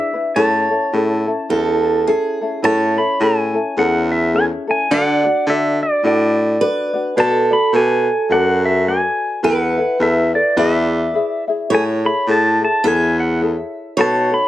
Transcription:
Already playing: ukulele D4 E4 G#4 B4, steel-string acoustic guitar D5, pedal steel guitar E5
0.13 ukulele D4 E4 B4
0.36 baritone saxophone A2, ukulele C#4 E4 G#4 A4, steel-string acoustic guitar C#5, pedal steel guitar A5
0.70 ukulele C#4 E4 A4
0.93 baritone saxophone A2, ukulele C#4 E4 G#4 A4
1.26 ukulele C#4 E4 A4
1.49 baritone saxophone E2, ukulele C#4 E4 A4, steel-string acoustic guitar A4
2.07 ukulele C#4 E4 G#4 A4, steel-string acoustic guitar G#4
2.41 ukulele C#4 E4 A4
2.63 baritone saxophone A2, ukulele C#4 E4 G#4 A4, steel-string acoustic guitar C#5, pedal steel guitar A5
2.98 ukulele C#4 E4 A4, pedal steel guitar B5
3.20 baritone saxophone A2, ukulele C#4 E4 G#4 A4, pedal steel guitar G#5
3.54 ukulele C#4 E4 A4
3.77 baritone saxophone E2, ukulele C#4 E4 G#4 A4, pedal steel guitar F#5
4.12 pedal steel guitar E5
4.33 ukulele C#4 E4 G#4 A4, pedal steel guitar G#5
4.67 ukulele C#4 E4 A4, pedal steel guitar G#5
4.90 baritone saxophone D3, ukulele D4 F#4 A4 D5, steel-string acoustic guitar D5, pedal steel guitar F#5
5.24 ukulele D4 F#4 D5
5.47 baritone saxophone D3, ukulele D4 F#4 A4 D5, pedal steel guitar E5
5.83 pedal steel guitar D5
6.03 baritone saxophone A2, ukulele D4 F#4 A4 D5, pedal steel guitar D5
6.61 ukulele D4 F#4 A4 D5, steel-string acoustic guitar B4
6.93 ukulele D4 F#4 D5
7.17 baritone saxophone B2, ukulele F#4 A4 B4 D5, steel-string acoustic guitar A4, pedal steel guitar A5
7.51 ukulele F#4 A4 D5, pedal steel guitar B5
7.73 baritone saxophone B2, ukulele F#4 A4 B4 D5, pedal steel guitar G#5
8.30 baritone saxophone F#2, ukulele F#4 A4 B4 D5, pedal steel guitar F#5
8.65 pedal steel guitar E5
8.87 ukulele F#4 A4 B4 D5, pedal steel guitar G#5
9.43 baritone saxophone E2, ukulele E4 A4 B4 E5, steel-string acoustic guitar B4, pedal steel guitar F#5
9.77 ukulele E4 A4 E5
10.00 baritone saxophone E2, ukulele E4 A4 B4 E5, pedal steel guitar E5
10.33 ukulele E4 A4 E5, pedal steel guitar D5
10.56 baritone saxophone E2, ukulele E4 G#4 B4 E5, steel-string acoustic guitar D5, pedal steel guitar E5
11.13 ukulele E4 G#4 B4 E5
11.48 ukulele E4 G#4 E5
11.70 baritone saxophone A2, ukulele E4 G#4 A4 C#5, steel-string acoustic guitar C#5
11.74 pedal steel guitar G#5
12.04 ukulele E4 G#4 A4, pedal steel guitar B5
12.27 baritone saxophone A2, ukulele E4 G#4 A4 C#5, pedal steel guitar A5
12.61 ukulele E4 G#4 A4, pedal steel guitar A5
12.84 baritone saxophone E2, ukulele E4 G#4 A4 C#5, steel-string acoustic guitar E5, pedal steel guitar G#5
13.20 pedal steel guitar F#5
13.41 ukulele E4 G#4 A4 C#5
13.97 baritone saxophone B2, ukulele D#4 F#4 A4 B4, steel-string acoustic guitar C#5, pedal steel guitar A5
14.31 ukulele D#4 F#4 A4, pedal steel guitar B5

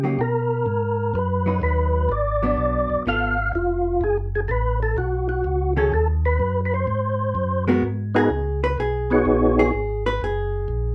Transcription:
Already playing: tonewheel organ C#3 G4
0.04 hollow-body jazz guitar F#3 A#3 D#4
0.19 tonewheel organ B2 A#4
0.66 tonewheel organ G#2
1.14 tonewheel organ F#2 B4
1.46 hollow-body jazz guitar F#3 D#4
1.62 tonewheel organ D#2 B4
2.09 tonewheel organ G#1 D5
2.43 hollow-body jazz guitar F#3 B3 D4
2.57 tonewheel organ B1
2.90 tonewheel organ B1
3.06 tonewheel organ G#1 F5, hollow-body jazz guitar B3 F4 A4
3.53 tonewheel organ F1 F4
4.01 tonewheel organ F#1 G#4
4.35 tonewheel organ G#4
4.48 tonewheel organ A1 A4 B4
4.83 tonewheel organ A4
4.97 tonewheel organ B1 F#4
5.29 tonewheel organ F#4
5.44 tonewheel organ C#2
5.77 hollow-body jazz guitar D#3 C#4 F#4 A4, tonewheel organ G#4
5.92 tonewheel organ D#2 A4
6.26 tonewheel organ B4
6.39 tonewheel organ F#2
6.65 tonewheel organ B4
6.74 tonewheel organ C5
6.87 tonewheel organ G#2
7.35 tonewheel organ F#2
7.68 hollow-body jazz guitar G#3 B3 F#4 A#4
7.83 tonewheel organ G#2
8.15 tonewheel organ B3 D#4 F#4 G#4 A#4, hollow-body jazz guitar G#4
8.30 tonewheel organ C#2
8.64 hollow-body jazz guitar B4
8.78 tonewheel organ B1, hollow-body jazz guitar G#4
9.10 tonewheel organ B3 D#4 F#4 G#4 C#5
9.25 tonewheel organ A#1
9.59 hollow-body jazz guitar G#4
9.73 tonewheel organ G#1
10.06 hollow-body jazz guitar B4
10.21 tonewheel organ F#1, hollow-body jazz guitar G#4
10.68 tonewheel organ A#1

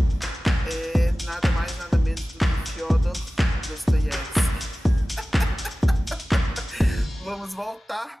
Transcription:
0.10 shaker
0.22 clap, open hi-hat, shaker
0.34 shaker
0.46 kick, clap, shaker
0.59 shaker
0.71 open hi-hat, shaker
0.83 shaker
0.95 kick, shaker
1.08 shaker
1.20 open hi-hat, shaker
1.32 shaker
1.44 kick, clap, shaker
1.56 shaker
1.68 open hi-hat, shaker
1.81 shaker
1.93 kick, shaker
2.05 shaker
2.17 open hi-hat, shaker
2.29 shaker
2.41 kick, clap, shaker
2.54 shaker
2.66 open hi-hat, shaker
2.78 shaker
2.90 kick, shaker
3.03 shaker
3.15 open hi-hat, shaker
3.27 shaker
3.39 kick, clap, shaker
3.51 shaker
3.63 open hi-hat, shaker
3.76 shaker
3.88 kick, shaker
4.00 shaker
4.12 clap, open hi-hat, shaker
4.25 shaker
4.37 kick, clap, shaker
4.49 shaker
4.61 open hi-hat, shaker
4.73 shaker
4.85 kick, shaker
4.98 shaker
5.10 open hi-hat, shaker
5.22 shaker
5.34 kick, clap, shaker
5.47 shaker
5.59 open hi-hat, shaker
5.71 shaker
5.83 kick, shaker
5.95 shaker
6.07 open hi-hat, shaker
6.20 open hi-hat, shaker
6.32 kick, clap, shaker
6.44 shaker
6.56 open hi-hat, shaker
6.69 shaker
6.80 analog synth bass G1, kick, crash

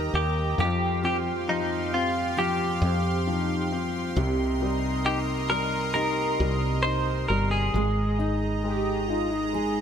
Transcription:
Already playing: steel-string acoustic guitar D#3 C4 G4, upright piano D#3 A#3, analog synth pad G4 D#5 A#5, clean electric guitar A#4
0.13 fretless electric bass D#2, upright piano A#3, clean electric guitar G4
0.58 fretless electric bass F2, steel-string acoustic guitar F2 G4, upright piano F3, clean electric guitar G4, analog synth pad F5 C6
1.03 upright piano C4, steel-string acoustic guitar F4, clean electric guitar G4
1.48 upright piano F3, clean electric guitar D#4
1.93 upright piano C4, clean electric guitar F4
2.37 upright piano F3, steel-string acoustic guitar G4, clean electric guitar G4
2.82 fretless electric bass F2, upright piano C4
3.27 upright piano F3, french horn section D#4
3.72 upright piano C4, french horn section F4
4.16 fretless electric bass C2, steel-string acoustic guitar C3 G4, upright piano C3, french horn section G4, analog synth pad A#4 D#5
4.60 upright piano G3, steel-string acoustic guitar D#4
5.05 upright piano D#4, clean electric guitar G4
5.50 upright piano G3, clean electric guitar A#4
5.94 upright piano D#4, steel-string acoustic guitar G4, clean electric guitar A#4
6.40 fretless electric bass C2, upright piano G3
6.83 upright piano D#4, clean electric guitar C5
7.28 fretless electric bass G1, upright piano G3, clean electric guitar A#4
7.51 clean electric guitar G#4
7.74 fretless electric bass G#1, upright piano G#3, steel-string acoustic guitar G#3, analog synth pad G#3 D#5 A#5
8.19 upright piano D#4, steel-string acoustic guitar D#4
8.64 upright piano G#3, french horn section G4
9.08 upright piano D#4, french horn section F4
9.31 french horn section D#4
9.53 upright piano G#3, steel-string acoustic guitar G#4

